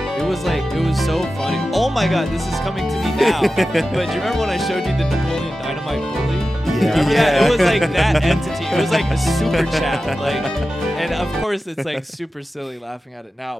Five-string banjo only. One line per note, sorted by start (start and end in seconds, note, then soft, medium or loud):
0.00 0.17 B3 medium
0.00 0.30 D4 medium
0.07 0.32 G4 medium
0.20 0.56 G3 medium
0.33 0.58 G4 medium
0.46 0.71 B3 medium
0.59 0.71 G4 medium
0.71 0.97 G3 medium
0.85 1.21 G4 medium
0.98 1.22 G3 medium
1.11 1.47 E4 medium
1.23 1.59 G3 medium
1.36 1.72 C4 medium
1.49 1.75 G4 medium
1.62 1.75 G3 medium
1.75 1.99 A3 medium
1.88 2.24 G4 medium
2.01 2.25 A3 medium
2.14 2.50 E4 medium
2.27 2.63 A3 medium
2.40 2.76 B3 medium
2.53 2.78 G4 medium
2.65 2.77 A3 medium
2.78 3.15 A3 medium
3.05 3.17 D4 medium
3.18 3.43 D4 medium
3.30 3.67 A3 medium
3.43 3.56 D4 medium
3.56 3.70 D4 medium
3.70 4.21 D4 medium
3.82 4.18 G3 medium
3.95 4.31 B3 medium
4.08 4.33 G4 medium
4.21 5.11 D4 medium
4.34 4.70 G4 medium
4.47 4.72 B3 medium
4.60 4.86 D3 medium
4.73 4.86 B3 medium
4.85 5.22 G3 medium
5.12 5.66 D4 medium
5.25 5.50 G4 medium
5.38 5.74 G3 medium
5.51 5.76 G4 medium
5.63 5.89 C4 medium
5.77 5.90 G4 medium
5.89 6.26 A3 medium
6.03 6.14 D4 medium
6.15 6.28 D4 medium
6.29 6.53 D4 medium
6.41 6.78 A3 medium
6.54 6.66 D4 medium
6.67 6.79 D4 medium
6.80 6.93 D4 medium
6.93 7.18 G3 medium
7.07 7.43 G4 medium
7.19 7.44 G3 medium
7.32 7.68 D4 medium
7.45 7.82 G3 medium
7.58 7.94 B3 medium
7.71 7.97 G4 medium
7.85 7.96 G3 medium
7.97 9.00 G3 medium
8.23 8.62 G4 medium
8.36 8.72 C4 medium
8.49 8.74 E4 medium
8.62 9.26 G4 medium
8.75 9.11 E4 medium
8.88 9.24 C4 medium
9.01 10.04 G3 medium
9.27 9.66 G4 medium
9.40 9.76 C4 medium
9.53 9.77 E4 medium
9.66 10.17 G4 medium
9.79 10.04 E4 medium
9.92 10.04 C4 medium
10.04 10.30 G3 medium
10.18 10.43 G4 medium
10.30 10.56 G3 medium
10.44 11.21 G4 medium
10.56 10.95 G3 medium
10.70 11.06 D4 medium
10.82 11.18 B3 medium
10.95 11.07 G3 medium
11.08 11.34 G3 medium
11.21 11.44 G4 medium
11.34 11.44 G3 medium